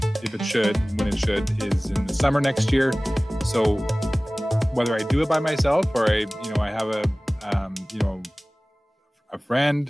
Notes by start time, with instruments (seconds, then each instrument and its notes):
0.02 synth pluck A4, closed hi-hat, mid tom, shaker
0.15 closed hi-hat, high bongo, shaker
0.26 finger snap, closed hi-hat, high conga, shaker
0.39 synth pluck G3
0.50 closed hi-hat, high bongo, shaker
0.64 synth pluck G3, closed hi-hat, high conga, shaker
0.75 fm bass A1, synth pluck A3, ambient pad A4, kick, closed hi-hat, high bongo, sub drop, high conga, shaker
0.88 shaker
0.99 fm bass G1, synth pluck C4, closed hi-hat
1.07 ambient pad E5
1.12 fm bass A1, closed hi-hat, high conga, shaker
1.23 kick, closed hi-hat, high bongo, shaker
1.36 fm bass A1, synth pluck A3, shaker
1.47 closed hi-hat, mid tom, high conga
1.55 ambient pad B5
1.60 synth pluck C4, closed hi-hat, high bongo, shaker
1.71 kick, closed hi-hat, shaker
1.85 fm bass A1, high conga, shaker
1.96 synth pluck A3, kick, closed hi-hat
2.09 fm bass A1, closed hi-hat, high bongo, shaker
2.20 synth pluck C4, kick, closed hi-hat, high conga, shaker
2.33 shaker
2.44 closed hi-hat
2.57 fm bass A2, synth pluck A3, closed hi-hat, high bongo, high conga, shaker
2.68 fm bass A1, kick, closed hi-hat, shaker
2.81 shaker
2.92 fm bass G1, closed hi-hat, high bongo, high conga
3.05 fm bass A1, closed hi-hat, shaker
3.17 kick, closed hi-hat, shaker
3.30 fm bass A1, high conga, shaker
3.41 kick, closed hi-hat, mid tom, high bongo
3.54 closed hi-hat, shaker
3.65 kick, closed hi-hat, mid tom, high conga, shaker
3.78 fm bass A1, shaker
3.89 closed hi-hat, mid tom, high bongo
4.02 fm bass A1, closed hi-hat, high conga, shaker
4.13 kick, closed hi-hat, shaker
4.27 high bongo, shaker
4.38 closed hi-hat, high conga
4.51 fm bass A2, closed hi-hat, shaker
4.61 ambient pad C6, kick, closed hi-hat, shaker
4.75 shaker
4.86 closed hi-hat
4.99 closed hi-hat, shaker
5.10 kick, closed hi-hat, shaker
5.23 shaker
5.34 closed hi-hat
5.48 closed hi-hat, shaker
5.59 kick, closed hi-hat, shaker
5.71 shaker
5.83 kick, closed hi-hat
5.96 closed hi-hat, shaker
6.07 kick, closed hi-hat, shaker
6.20 shaker
6.31 closed hi-hat
6.44 closed hi-hat, shaker
6.55 kick, closed hi-hat
6.80 closed hi-hat
6.93 closed hi-hat
7.04 kick, closed hi-hat
7.28 kick, closed hi-hat
7.41 closed hi-hat
7.52 kick, closed hi-hat
7.76 closed hi-hat
7.90 closed hi-hat
8.01 kick, closed hi-hat
8.25 closed hi-hat
8.38 closed hi-hat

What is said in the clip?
if it should, when it should, is in the summer next year. So whether I do it by myself or I, you know, I have a, um, you know, a friend.